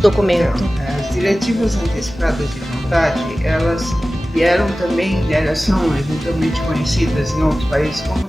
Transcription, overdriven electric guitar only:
0.00 A3
0.11 A3
0.65 G4
0.87 C4
0.98 G4
1.20 A3
1.41 G3
1.75 D4
1.85 A3
2.40 G4
2.61 C4
2.72 G4
2.94 A3
3.15 G4
3.48 A3
3.59 A3
4.14 G4
4.35 C4
4.46 G4
4.68 A3
4.90 G4
5.22 A3
5.33 A3
5.88 G4
6.09 C4
6.20 G4
6.41 A3
6.63 G4
6.97 A3
7.07 A3
7.61 G4
7.83 C4
7.93 G4
8.15 A3

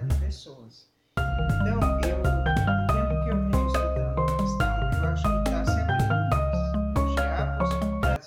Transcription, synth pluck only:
1.17 C3
1.38 D#3
1.60 G3
1.81 C4
2.03 C5
2.25 C3
2.46 D#3
2.67 G3
2.89 C3
3.10 D#3
3.32 G3
3.53 C4
3.75 C5
3.96 C3
4.17 D#3
4.39 G3
4.60 G#2
4.82 C3
5.03 D#3
5.24 G#3
5.46 C4
5.67 G#2
5.88 C3
6.10 D#3
6.31 C#3
6.53 F3
6.74 G#3
6.96 C#4
7.17 C#5
7.39 C#3
7.60 F3
7.82 G#3
8.03 C3

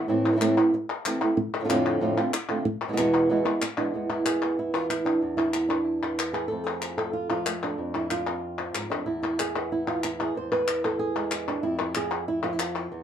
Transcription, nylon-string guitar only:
0.08 A2 E3 A3 C4 E4
0.32 E3 A3 C4 E4
0.36 E3 A3 C4 E4
0.41 A2 E3 A3 C4 E4
0.57 A3 C4 E4
0.74 muted nylon-string guitar stroke
1.06 E3 A3 C4 E4
1.21 A3 C4 E4
1.37 muted nylon-string guitar stroke
1.60 A2 D3 A3 C4 F4
1.64 A2 D3 A3 C4 F4
1.69 F2 A2 D3 A3 C4 F4
2.01 F2 A2 D3 A3 C4 F4
2.17 D3 A3 C4 F4
2.33 muted nylon-string guitar stroke
2.49 D3 A3 C4 F4
2.65 muted nylon-string guitar stroke
2.88 B2 E3 G#3 B3 E4
2.93 B2 E3 G#3 B3 E4
2.97 E2 B2 E3 G#3 B3 E4
3.29 E2 B2 E3 G#3 B3 E4
3.45 E3 G#3 B3 E4
3.62 muted nylon-string guitar stroke
3.78 E3 G#3 B3 D4 E4
3.93 E2 E3 G#3 B3 E4
4.10 E4
4.26 G#4
4.43 B3
4.59 E4
4.74 E3 F4
4.90 E4
5.05 D4
5.21 E2 E4
5.37 E4
5.55 B3
5.68 D4
5.84 E4
6.02 E3
6.33 G#4
6.48 F2 F3 A3 A4
6.52 C4
6.64 G#4
6.98 A4
7.13 F4
7.30 F3 F4
7.47 A3
7.63 D4
7.78 F2
7.95 E4
8.12 F4
8.28 C4
8.60 F3
8.75 G#2
8.90 F2 D4
9.06 E2 E4
9.23 E4
9.40 G#4
9.55 B3
9.72 E4
9.87 E3 F4
10.04 E4
10.21 G#4
10.35 E2 C5
10.52 B4
10.68 E4
10.85 A4
10.99 G#4
11.15 G#3
11.33 E4
11.48 D4
11.63 F2 E4
11.80 E4
11.97 G#4
12.28 E4
12.43 F3 F4
12.53 E4
12.59 F4
12.75 E4
12.92 E2 B3

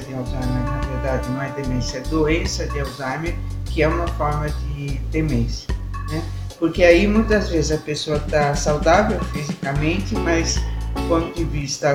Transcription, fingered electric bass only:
0.27 E1
0.43 G#1
0.83 B1
1.65 E1
2.05 F#1
2.30 G#1
2.46 B1
3.27 F#1
3.68 B1
4.07 A1
4.49 B1
4.89 A1
5.30 G#1
5.70 F#1
6.76 E1
6.92 G#1
7.32 B1
8.14 E1
8.54 F#1
8.79 G#1
8.94 B1
9.76 F#1
10.16 B1
10.56 A1
10.98 B1
11.38 A1

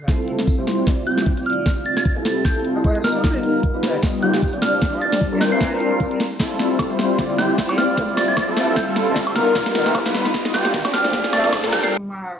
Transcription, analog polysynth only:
0.08 G3 C4 E4 F4 A4
0.58 G3 C4 E4 F4 C5
0.87 G3 C4 E4 F4 D5
1.06 G3 C4 E4 F4 G4
1.37 G3 C4 E4 F4 D5
2.16 G3 C4 E4 F4 A4
2.56 G3 C4 E4 F4 A4
3.04 G3 B3 D#4 F4 A#4
3.24 G3 B3 D#4 F4 A#4
3.74 G3 B3 D#4 F4 B4
4.03 G3 B3 D#4 F4 D#5
4.22 G3 B3 D#4 F4 G4
4.53 G3 C4 D4 F4 D5
5.32 G3 C4 D4 F4 A#4
5.72 G3 C4 D4 F4 A#4
6.40 G3 C4 E4 F4 A4
6.90 G3 C4 E4 F4 C5
7.18 G3 C4 E4 F4 D5
7.38 G3 C4 E4 F4 G4
7.69 G3 C4 E4 F4 D5
8.48 G3 C4 E4 F4 A4
8.87 G3 C4 E4 F4 A4
9.35 G3 B3 D#4 F4 A#4
9.55 G3 B3 D#4 F4 A#4
10.05 G3 B3 D#4 F4 B4
10.34 G3 B3 D#4 F4 D#5
10.54 G3 B3 D#4 F4 G4
10.84 G3 C4 D4 F4 D5
11.64 G3 C4 D4 F4 A#4

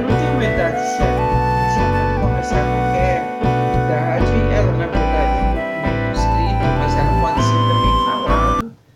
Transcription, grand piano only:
Already playing: G3 C4 D4 E4 B4
0.08 A3 B3 D4 F#4
0.12 B4
0.99 A3 B3 D4 F#4
1.03 B4
1.76 A3 B3 D4 F#4
1.80 B4
2.50 A3 B3 D4 F#4
2.55 B4
3.41 A3 B3 D4 F#4
3.45 B4
4.18 A3 B3 D4 F#4 B4
4.92 G3 C4 D4 E4
4.97 B4
5.83 G3 C4 D4 E4 B4
6.60 G3 C4 D4 E4
6.64 B4
7.35 G3 B3 C4 D4 E4
8.26 G3 C4 D4 E4
8.30 B4

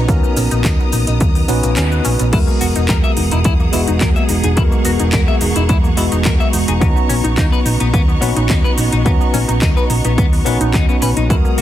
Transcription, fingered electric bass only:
0.09 D#2
0.37 A#1
0.52 A#1
0.65 D#2
0.93 A#1
1.08 A#1
1.21 D#2
1.49 A#1
1.64 A#1
1.77 D#2
2.05 A#1
2.20 A#1
2.33 E2
2.62 E1
2.76 E1
2.89 E2
3.17 E1
3.32 E1
3.45 E2
3.73 E1
3.88 E1
4.01 E2
4.29 E1
4.44 E1
4.57 E2
4.85 E1
5.00 E1
5.13 E2
5.41 E1
5.56 E1
5.69 E2
5.97 E1
6.12 E1
6.25 E2
6.53 E1
6.68 E1
6.82 D#2
7.09 A#1
7.24 A#1
7.38 D#2
7.66 A#1
7.81 A#1
7.94 D#2
8.22 A#1
8.36 A#1
8.50 D#2
8.78 A#1
8.93 A#1
9.06 D#2
9.34 A#1
9.49 A#1
9.62 D#2
9.90 A#1
10.05 A#1
10.18 D#2
10.46 A#1
10.61 A#1
10.74 D#2
11.02 A#1
11.17 A#1
11.30 E2

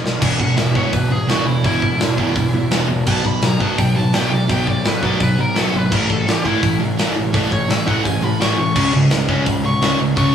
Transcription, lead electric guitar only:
0.22 G#5
0.40 F#5
0.58 E5
0.76 C#5
0.93 B4
1.12 G#4
1.30 F#4
1.48 E4
1.66 E4
3.07 A5
3.27 B5
3.45 A#5
3.61 A5
3.79 G5
3.96 A5
4.14 G5
4.33 D5
4.51 G5
4.69 D5
4.87 B4
5.03 D5
5.23 B4
5.41 A#4
5.59 A4
5.77 B4
5.94 A#4
6.12 A4
6.30 G4
6.47 E4
7.53 C#5
7.70 E5
7.87 F#5
8.04 G#5
8.23 B5
8.41 C#6
8.60 C#6
9.66 C#6
10.17 C#6

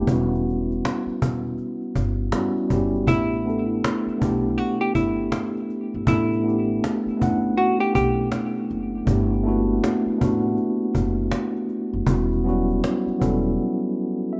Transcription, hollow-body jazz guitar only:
3.08 E4
4.58 F#4
4.81 G4
4.95 E4
6.08 E4
7.57 F#4
7.80 G4
7.95 G4

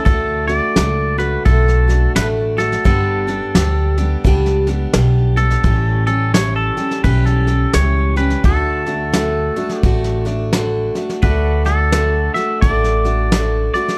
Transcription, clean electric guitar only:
0.05 A4
0.48 D5
1.19 B4
1.45 A4
2.16 B4
2.58 A4
2.86 A4
5.37 A4
6.07 A4
6.34 C#5
6.56 A4
7.04 B4
7.26 A4
7.75 C#5
8.17 B4
8.45 A4
9.78 G4
11.23 B4
11.66 A4
12.34 E5
12.61 D5
13.74 D5

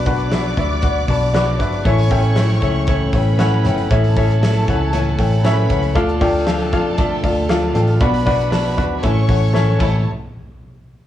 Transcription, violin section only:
Already playing: D5 D6
1.85 C#5 C#6
3.14 B4 B5
3.90 A4 A5
5.43 B4 B5
5.95 A4 A5
8.01 B4 B5
9.04 C#5 C#6
9.79 E4 C#5 A5

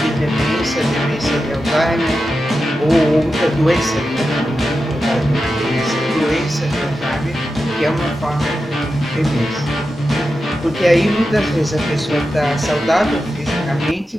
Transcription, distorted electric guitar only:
0.06 D2
0.17 D2
0.28 A2 A3
0.60 C3 C4
0.81 D2
0.92 D2 D3
1.03 muted distorted electric guitar stroke
1.12 D2
1.22 D2 D3
1.35 D2
1.44 D2
1.64 A#2 A#3
1.76 D2
1.88 D2
1.98 A2 A3
2.28 C3 C4
2.50 D2
2.59 D2 D3
2.70 muted distorted electric guitar stroke
2.82 D2
2.91 D2 D3
3.02 D2
3.13 D2
3.33 A#2 A#3
3.46 D2
3.56 D2
3.66 A2 A3
3.97 C3 C4
4.17 D2
4.27 D2 D3
4.40 muted distorted electric guitar stroke
4.48 D2
4.58 D2 D3
4.69 D2
4.81 D2
5.01 A#2 A#3
5.11 D2
5.23 D2
5.34 A2 A3
5.65 C3 C4
5.87 C3 C4
6.17 D2 D3
6.28 D2 D3
6.39 D2
6.50 D2
6.61 D2
6.71 F2 F3
6.83 D2
6.92 muted distorted electric guitar stroke
7.01 D2 D3
7.12 D2
7.23 D2
7.34 C3 C4
7.43 D2
7.56 D2
7.67 A2 A3
7.88 D2
7.98 D2 D3
8.10 D2
8.20 D2
8.31 D2
8.40 F2 F3
8.51 D2
8.61 muted distorted electric guitar stroke
8.71 D2 D3
8.83 D2
8.92 D2
9.01 C3 C4
9.14 D2
9.24 D2
9.34 A2 A3
9.57 D2
9.66 D2 D3
9.78 D2
9.88 D2
9.98 D2
10.09 F2 F3
10.20 D2
10.32 muted distorted electric guitar stroke
10.41 D2 D3
10.52 D2
10.63 D2
10.74 C3 C4
10.83 D2
10.95 D2
11.04 A2 A3
11.27 D2
11.37 D2 D3
11.47 D2
11.57 D2
11.67 D2
11.77 F2 F3
11.88 D2
11.98 muted distorted electric guitar stroke
12.09 D2 D3
12.21 D2
12.31 D2
12.42 C3 C4
12.54 D2
12.63 A2 A3
13.04 D2 D3
13.16 D2
13.26 D2
13.35 D2
13.46 F2 F3
13.58 D2
13.70 muted distorted electric guitar stroke
13.79 D2 D3

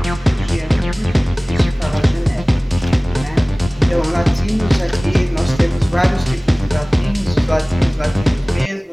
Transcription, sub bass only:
0.04 F1
0.15 F1
0.37 F1
0.48 F1
0.60 F1
0.82 F1
0.93 F1
1.04 F1
1.26 F1
1.37 F1
1.48 F1
1.71 F1
1.82 F1
1.93 F1
2.15 F1
2.26 F1
2.37 F1
2.60 F1
2.71 F1
2.82 F1
3.04 F1
3.15 F1
3.26 F1
3.48 F1
3.60 F1
3.71 F1
3.93 F1
4.04 F1
4.15 F1
4.37 F1
4.48 F1
4.60 F1
4.82 F1
4.93 F1
5.04 F1
5.26 F1
5.37 F1
5.48 F1
5.71 F1
5.82 F1
5.93 F1
6.15 F1
6.26 F1
6.37 F1
6.60 F1
6.71 F1
6.82 F1
7.04 F1
7.15 F1
7.26 F1
7.48 F1
7.60 F1
7.71 F1
7.93 F1
8.04 F1
8.15 F1
8.37 F1
8.49 F1
8.60 F1

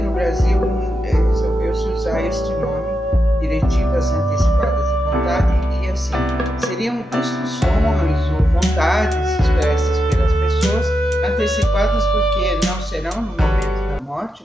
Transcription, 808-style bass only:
Already playing: A1
0.39 A1
1.12 A1
3.13 A1
3.62 C2
4.13 G2
4.40 C2
5.39 C2
7.62 D2
8.39 D2
9.39 D2
10.12 D2
11.62 G1
13.39 G1

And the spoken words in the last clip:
no Brasil resolveu-se usar este nome, Diretivas Antecipadas de Vontade, e assim, seriam instruções ou vontades expressas pelas pessoas antecipadas porque não serão no momento da morte,